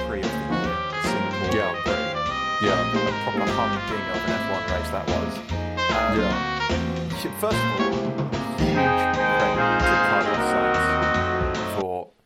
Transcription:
Already playing: C#2 F3 A#3 C4 C#4 G#4 C5
0.23 D2 A#3 C#4 G#4 C5, kick, snare, hi-hat pedal, ride
0.49 F3 A#3 C4 C#4 D#4 F#4
0.63 D#2 D#3 C#4 G4 C5, kick, ride
0.90 G#4, ride
1.04 G2 D#3 F3 A#3 C4 C#4 G4 A#4 C5, kick, snare, hi-hat pedal, ride
1.31 C5, ride
1.44 F2 D#3 C#4 G4 C5, kick, ride
1.50 C#5
1.74 D#5
1.85 D#2 D#3 C#4 G4 C5 F5, kick, snare, hi-hat pedal, ride
2.15 D5
2.26 C2 G#3 C4 G4 A#4, kick, ride
2.31 D#5
2.53 muted upright bass stroke
2.66 A#1 G#3 C4 G4 A#4, kick, snare, hi-hat pedal, ride
2.93 G#3 A#3 C4 D#4 G4 C5, snare
3.07 G#1 G#3 C4 G4 A#4, kick, ride
3.12 A#4
3.33 G#3 A#3 C4 D#4 G4
3.38 G#4
3.47 G1 G#3 C4 G4 A#4, kick, snare, hi-hat pedal, ride
3.73 F4, ride
3.87 C2 C3 G#3 A#3 E4, kick, ride
3.92 E4
4.14 snare, ride
4.27 G#1 C3 G#3 A#3 E4, kick, snare, hi-hat pedal, ride
4.54 ride
4.67 D#2 C3 G#3 A#3 E4, kick, ride
5.07 E2 C3 G#3 A#3 E4, kick, snare, hi-hat pedal, ride
5.35 muted upright bass stroke, ride
5.49 F2 F3 A#3 D#4 G#4, kick, ride
5.78 C5
5.89 C2 F3 A#3 D#4 G#4, kick, snare, hi-hat pedal, ride
6.16 F#3 A#3 C4 D4 F4 A4, ride
6.30 D2 D3 A#3 C4 F#4, kick, ride
6.56 A#4, ride
6.69 E2 D3 A#3 C4 F#4, kick, snare, hi-hat pedal, ride
6.96 ride
7.10 G2 G3 C#4 F4 A#4, kick, ride
7.50 A#2 G3 C#4 F4 A#4 C5, kick, snare, hi-hat pedal, ride
7.77 G#3 A#3 C4 E4 G4 C#5, muted upright bass stroke, ride
7.91 C3 A#3 E4 G#4, snare
8.05 mid tom
8.18 mid tom
8.32 G#2 C3 A#3 E4 G#4, snare, hi-hat pedal
8.58 F2 G#3 A#3 C4 D#4 G4, kick, crash
8.71 F2 D#3 F3 G#3 A#3 C4 D#4 G#4
8.75 D#4 G#4 C5 G5
9.13 C2 C3 D#3 F3 G#3 A#3 D#4 G#4 C5 G5 G#5, kick, hi-hat pedal, ride
9.39 ride
9.53 A#1 F3 G#3 A#3 C4 D#4 F4 G#4 C5 F5, kick
9.79 G#3 C4 D#4 F4 G#4 C5 F5, muted upright bass stroke, kick, crash
9.93 G#1 F3 A#3 D#4 G#4, hi-hat pedal
10.20 G#3 C4 D#4 G4 G#4 D#5, snare, ride
10.32 C2 C3 A#3 C4 D#4 F#4, kick, ride
10.36 F#3 A#3 C4 D#4 F#4 A#4 D#5
10.74 D#2 C3 F#3 A#3 D#4, kick, hi-hat pedal, ride
10.88 snare
11.01 snare
11.14 F2 F3 F#3 A3 D#4 F#4, kick, ride
11.41 kick
11.54 F#2 F3 A3 D#4 F#4, kick, hi-hat pedal, ride

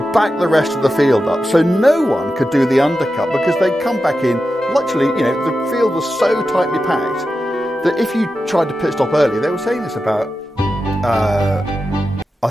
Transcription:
Already playing: C#3 A3 E4 E5 A5
0.16 D4
0.43 E4
0.68 G#4
0.82 F#4
0.93 E4
1.20 G#4
1.47 A4
1.73 G#4
1.99 E3 B3 G4 B5
2.51 B4
2.77 C5
3.04 B4
3.30 E5
3.56 D5
3.82 C5
4.07 C3 C4 E4 E5 C6
4.34 B4
4.61 C5
4.88 B4
5.14 A4
6.19 D3 C4 F#4 B4 F#5
6.45 A4
6.72 G4
7.13 F#4
7.25 E3 B3 G4 G5 B5
7.53 F#4
7.80 B3 E4 G4
8.08 G4
8.35 D3 A3 G4 A4 D5 G5
9.48 A3 F#4 F#5
10.57 G1 G2 D4 G4 B4 B5
10.84 D4 G4 B4 A5
11.11 G1 G2 D4 G4 B4 G5
11.38 D4 G4 B4
11.51 F#5
11.65 G1 G2 D4 G4 B4 G5
11.92 D4 G4 B4 A5
12.18 G1 G2 D4 B4 G5

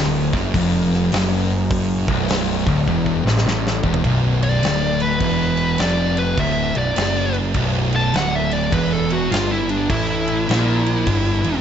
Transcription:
Already playing: D1 D2
0.33 F#1 F#2, kick, snare
0.54 F1 F2, kick, open hi-hat
0.93 snare
1.12 F#1 F#2, snare, open hi-hat
1.71 kick, open hi-hat
2.08 B0 B1, kick
2.29 snare, open hi-hat
2.67 D1 D2, kick
2.87 E1 E2, kick
3.06 kick
3.24 A1 A2, snare
3.37 snare
3.45 A1 A2, snare
3.67 snare
3.83 E1 E2, kick
3.94 floor tom
4.04 B0 B1, kick, crash
4.43 D5, crash
4.63 D1 D2, snare, crash
5.00 B4, crash
5.20 E1 E2, kick, crash
5.57 crash
5.78 F1 F2 D5, snare, crash
6.17 B4, crash
6.38 D1 D2 E5, kick, crash
6.75 B0 B1 D5, crash
6.96 F#1 F#2, snare, crash
7.34 crash
7.54 B0 B1, kick, crash
7.92 A5, crash
8.14 D1 D2 F#5, snare, crash
8.35 E5
8.51 D5, crash
8.71 E1 E2 B4, kick, crash
8.93 A4
9.10 F#4, crash
9.31 G1 G2 F4, snare, crash
9.51 E4
9.69 D4, crash
9.89 A1 A2 E4, kick, crash
10.28 crash
10.48 A#1 A#2, snare, crash
10.86 crash
11.07 G1 G2, kick, crash
11.44 E1 E2, crash

